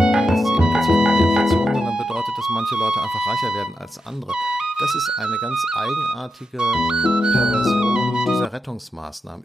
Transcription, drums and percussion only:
0.14 bodhran
0.28 bodhran
0.59 bodhran
0.75 bodhran
0.90 bodhran
1.06 bodhran
1.13 bodhran
1.20 bodhran
1.36 bodhran
1.51 bodhran
1.67 bodhran

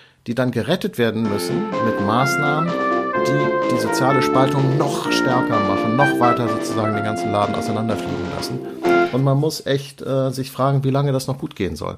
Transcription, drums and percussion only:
1.25 concert bass drum, crash
1.49 snare
1.72 concert bass drum, snare
1.85 snare
1.97 snare
2.21 concert bass drum
2.44 snare
2.68 concert bass drum, snare
2.79 snare
2.91 snare
3.15 concert bass drum
3.38 snare
3.62 concert bass drum, snare
3.74 snare
3.86 snare
4.09 concert bass drum
4.34 snare
4.57 concert bass drum, snare
4.70 snare
4.81 snare
5.05 concert bass drum, crash
5.29 snare
5.52 concert bass drum, snare
5.64 snare
5.76 snare
5.99 concert bass drum
6.23 snare
6.47 concert bass drum, snare
6.59 snare
6.70 snare
6.94 concert bass drum
7.18 snare
7.42 concert bass drum, snare
7.54 snare
7.66 snare
7.89 concert bass drum, snare
8.37 concert bass drum, snare
8.85 concert bass drum, snare, crash

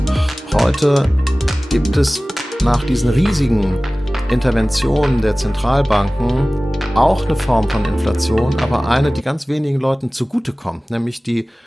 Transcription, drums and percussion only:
0.07 closed hi-hat
0.15 kick
0.30 clap
0.38 open hi-hat
0.52 cross-stick, closed hi-hat
0.60 kick, clap
0.74 closed hi-hat, high woodblock
0.82 open hi-hat
0.96 closed hi-hat
1.04 kick
1.27 open hi-hat, high woodblock
1.41 kick, closed hi-hat
1.49 kick, clap
1.63 closed hi-hat
1.71 open hi-hat
1.85 closed hi-hat
1.93 kick
2.07 cross-stick
2.15 open hi-hat
2.30 cross-stick, closed hi-hat
2.38 clap
2.52 closed hi-hat
2.60 open hi-hat
2.74 closed hi-hat
2.82 crash
3.18 closed hi-hat
3.27 clap
3.41 closed hi-hat
3.63 closed hi-hat
3.85 clap, closed hi-hat
4.07 closed hi-hat
4.15 clap
4.30 closed hi-hat, high woodblock
4.52 closed hi-hat
4.82 high woodblock
4.96 closed hi-hat
5.04 clap
5.18 closed hi-hat
5.41 closed hi-hat
5.63 closed hi-hat
5.85 closed hi-hat
5.93 clap
6.07 closed hi-hat
6.29 closed hi-hat
6.74 closed hi-hat
6.82 clap
6.96 closed hi-hat
7.18 closed hi-hat
7.41 clap, closed hi-hat
7.63 closed hi-hat
7.71 clap
7.85 closed hi-hat, high woodblock
8.07 closed hi-hat
8.38 high woodblock
8.52 closed hi-hat
8.60 clap
8.74 closed hi-hat
8.96 closed hi-hat
9.18 closed hi-hat

